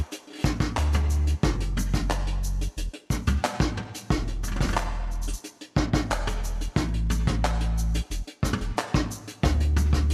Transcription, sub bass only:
0.78 1.34 D2 loud
1.43 2.67 F#1 loud
2.77 2.88 E1 medium
3.27 3.38 C#2 medium
4.11 5.34 E1 loud
6.10 6.67 E1 loud
6.76 8.00 A1 loud
8.10 8.21 E1 medium
8.61 8.71 E1 medium
9.43 10.14 D2 medium

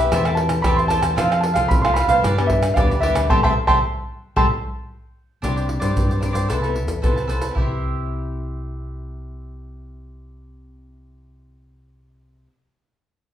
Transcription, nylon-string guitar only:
0.11 0.62 E3 medium
0.11 0.21 A3 medium
0.11 0.21 C4 medium
0.11 0.21 G4 medium
0.26 0.61 A3 medium
0.26 0.61 C4 medium
0.26 0.61 G4 medium
0.65 1.15 E3 medium
0.65 1.14 A3 medium
0.65 1.14 C4 medium
0.65 1.14 G4 medium
1.17 1.68 F3 medium
1.17 1.53 A3 medium
1.17 1.54 C4 medium
1.17 1.54 F4 medium
1.55 1.79 A3 medium
1.55 1.79 C4 medium
1.55 1.79 F4 medium
1.71 2.21 C3 medium
1.85 2.07 A3 medium
1.85 2.07 C4 medium
1.85 2.07 F4 medium
2.09 2.32 G3 medium
2.09 2.32 B3 medium
2.09 2.32 D4 medium
2.24 2.74 G2 medium
2.38 2.73 G3 medium
2.38 2.73 B3 medium
2.38 2.73 D4 medium
2.77 3.28 D3 medium
2.77 2.93 G3 medium
2.77 2.93 B3 medium
2.77 2.93 D4 medium
3.03 3.25 G3 medium
3.03 3.26 B3 medium
3.03 3.26 D4 medium
3.30 3.39 G3 medium
3.30 3.39 A3 loud
3.30 3.38 C4 medium
3.44 3.52 G3 medium
3.44 3.52 A3 medium
3.44 3.52 C4 loud
3.67 3.77 G3 medium
3.67 3.77 A3 medium
3.67 3.77 C4 medium
4.36 4.45 G3 medium
4.36 4.45 A3 medium
4.36 4.45 C4 medium
5.43 5.93 C3 medium
5.43 5.79 G3 medium
5.43 5.79 C4 soft
5.43 5.79 D4 medium
5.82 6.18 G3 medium
5.82 6.18 C4 medium
5.82 6.18 D4 medium
5.96 6.47 G2 medium
6.22 6.47 G3 medium
6.22 6.47 C4 medium
6.22 6.47 D4 medium
6.50 7.00 C3 soft
6.50 6.57 B3 medium
6.50 6.58 E4 soft
6.50 6.58 A4 medium
6.63 6.99 B3 medium
6.63 6.99 E4 medium
6.63 6.99 A4 medium
7.03 7.50 C3 medium
7.03 7.52 B3 medium
7.03 7.52 E4 soft
7.03 7.52 A4 medium
7.51 12.46 C3 soft
7.57 12.52 C4 medium
7.62 12.57 E4 medium
7.66 12.61 G4 medium

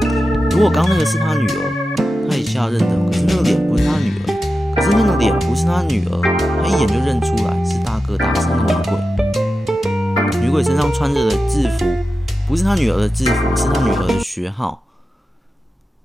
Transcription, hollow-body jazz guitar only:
0.02 0.77 A#3 medium
0.02 0.77 D4 medium
0.02 0.78 E4 medium
1.98 2.28 D3 medium
1.98 2.28 A3 medium
1.98 2.28 C4 medium
1.98 2.29 F4 medium
2.80 3.42 F3 medium
2.80 3.43 B3 medium
2.80 3.43 D4 medium
3.46 3.95 F3 medium
3.46 3.95 B3 medium
3.46 3.95 D4 medium
4.29 4.74 G4 medium
4.78 4.93 A#4 loud
4.95 5.25 G4 medium
5.27 5.87 G4 medium
6.25 6.70 G4 medium
6.73 6.89 A4 loud
6.90 7.21 G4 medium
7.22 7.83 G4 medium
8.70 8.85 D#5 loud
8.88 9.18 E5 loud
9.19 9.34 D5 loud
9.36 9.67 C5 medium
9.69 9.83 A4 loud
9.85 10.16 A#4 loud
10.17 10.32 D4 medium
10.34 10.65 F4 medium
10.66 10.81 A4 medium
10.84 11.15 A#4 loud
11.16 11.31 A4 medium
11.33 11.64 G4 medium
11.65 11.80 E4 medium
11.81 12.00 F4 loud
14.09 14.23 A#3 medium
14.09 14.23 A#4 loud

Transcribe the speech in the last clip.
如果刚那个是她女儿。”他一下认得，可是那个脸不是他女儿，可是那个脸不是他女儿，他一眼就认出来是大哥大，是那个女鬼。女鬼身上穿着的制服不是他女儿的制服，是他女儿的学号。